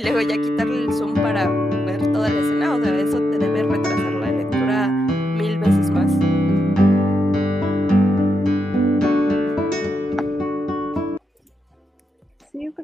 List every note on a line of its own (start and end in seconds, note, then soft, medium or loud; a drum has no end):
0.04 2.26 D3 medium
0.58 1.70 A3 medium
0.88 1.43 A4 soft
1.15 2.28 A2 medium
1.15 1.99 D4 soft
1.43 2.25 F#4 soft
1.71 2.25 A3 medium
2.01 2.26 D4 soft
2.27 4.53 D3 medium
2.84 3.96 A3 medium
3.13 3.69 A4 medium
3.40 4.52 A2 medium
3.40 4.24 D4 soft
3.70 3.84 E4 medium
3.84 4.53 F#4 soft
3.97 4.50 A3 medium
4.25 4.50 D4 medium
4.52 5.09 C3 medium
5.08 6.20 E3 medium
5.65 6.74 G2 medium
5.65 6.47 G3 medium
5.94 6.75 C4 medium
6.21 6.74 E3 medium
6.48 6.77 G3 soft
6.76 7.88 G2 medium
6.76 7.33 D3 medium
6.76 7.89 B3 medium
6.76 8.16 D4 medium
6.76 7.61 G4 medium
7.34 8.45 D3 medium
7.62 9.01 E4 medium
7.89 8.98 G2 medium
7.89 8.73 B3 medium
8.17 8.98 D4 soft
8.46 9.00 D3 medium
8.74 8.98 B3 medium
9.01 11.18 D3 medium
9.01 9.29 A3 medium
9.01 10.12 D4 medium
9.01 9.57 F#4 medium
9.30 9.84 A3 medium
9.57 9.72 E4 medium
9.72 10.39 F#4 soft
9.84 muted nylon-string guitar stroke medium
10.13 muted nylon-string guitar stroke medium
10.40 10.67 F#4 medium
10.68 10.96 F#4 medium
10.96 11.18 E4 medium